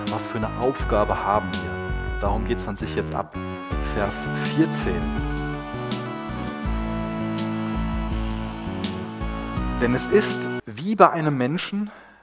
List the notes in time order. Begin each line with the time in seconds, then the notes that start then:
Already playing: G#2
0.07 E4, snare, open hi-hat
0.42 G#1 D#4
0.62 snare
0.79 F#1 F#4, kick, open hi-hat
1.34 F#2
1.53 snare, open hi-hat
1.89 F#1, kick
2.08 kick
2.25 F#2, kick, open hi-hat
2.80 D#2
2.99 open hi-hat
3.34 F#2 C#4
3.70 D2 D3 A3 D4 F#4 D5 F#5, kick, open hi-hat
4.05 F#4
4.26 D3
4.42 A4, snare, open hi-hat, tambourine
4.78 G#4, kick
4.82 D2
5.00 kick
5.15 D3 A3 F#4, kick, open hi-hat
5.21 D4 G#4
5.30 F#4
5.37 snare
5.53 D4
5.74 B2
5.91 E4, snare, open hi-hat, tambourine
5.99 D4
6.06 E4
6.29 B1 D4
6.37 C#4
6.43 D4, snare
6.64 A1 A2 E3 A3 E4 A4 C#5, kick, open hi-hat
7.20 A2
7.37 snare, open hi-hat, tambourine
7.75 A1, kick
7.93 kick
8.10 A2 E3 A3, kick, open hi-hat
8.30 snare
8.66 F#2
8.84 snare, open hi-hat, tambourine
9.21 A1 C#4, kick
9.56 B1 B2 F#3 B3 D#4 D#5, kick, open hi-hat
9.60 F#4
9.92 F#4
10.12 B2
10.30 snare, open hi-hat, tambourine